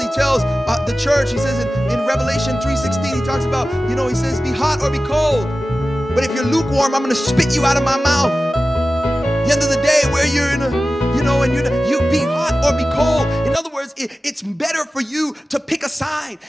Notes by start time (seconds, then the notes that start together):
Already playing: E5
0.02 muted picked electric bass stroke
0.15 G#1 D#4 E4 F#4
0.36 B1 D#4 E4 G#4 D#5
0.66 E1 D#4 E4 G#4
0.86 G#1 D#4 E4 B4
1.15 G#1 D#4 E4 F#4
1.36 A1 A3 C#4 G#4 C#5
1.65 A3 C#4 G#4
1.75 B1
1.85 A3 C#4 G#4 D#5
2.14 C#2 A3 C#4 G#4 E5
2.24 E2
2.34 A1 A3 C#4 G#4
2.64 C#2 A3 C#4 E4
2.83 F#2 A3 C#4 G#4
3.12 D#1 A3 C#4 G#4
3.33 E1 D#4 E4 G#4
3.63 D#4 E4 F#4 G#4
3.73 F#1
3.82 G#1 D#4 E4 G#4
4.11 B1 D#4 E4 G#4
4.32 E1 D#4 E4 F#4 G#4
4.62 G#1 D#4 E4 G#4
4.82 C#2 D#4 E4 G#4
5.11 G#1 D#4 E4 G#4
5.31 A1 A3 C#4 G#4 A4
5.60 A3 C#4 G#4
5.69 B1
5.80 C#2 A3 C#4 G#4
6.09 E2 A3 C#4 G#4
6.29 A3 C#4 G#4
6.44 A2
6.58 A1 A3 C#4 G#4
6.68 C#2
6.77 A3 C#4 G#4 B4
7.07 A3 C#4 G#4
7.26 B1 B3 D#4 F#4 B4
7.57 B3 D#4 F#4 B4
7.76 B3 D#4 F#4 B4 C#5
8.05 E2 B3 D#4 F#4 B4
8.16 F#2
8.24 E3 B3 E4 G#4 D#5
8.54 B1 B3 E4 G#4 B4 E5
8.75 D#2 B3 E4 G#4 B4
9.03 G#1 B3 E4 G#4 B4
9.23 A1 C#4 E4 A4 C#5
9.53 C#4 E4 A4 C#5
9.72 C#4 E4 A4 C#5
10.02 C#2 C#4 E4 A4 B4 C#5
10.13 D#2
10.22 E2 B3 E4 G#4 B4
10.52 B1 B3 E4 G#4 B4
10.71 D#2 B3 E4 G#4 B4
11.00 A#1 B3 E4 G#4 B4
11.20 B1 B3 D#4 F#4 B4
11.50 B3 D#4 F#4 B4
11.70 B3 D#4 F#4 B4 C#5
11.99 E2 B3 D#4 F#4 B4
12.10 F#2
12.19 E3 B3 E4 G#4 B4 D#5
12.48 B1 B3 E4 G#4 B4 E5
12.67 D#2 B3 E4 G#4 B4
12.97 G#1 B3 E4 G#4 B4
13.17 A1 C#4 E4 A4 C#5
13.47 C#4 E4 A4 C#5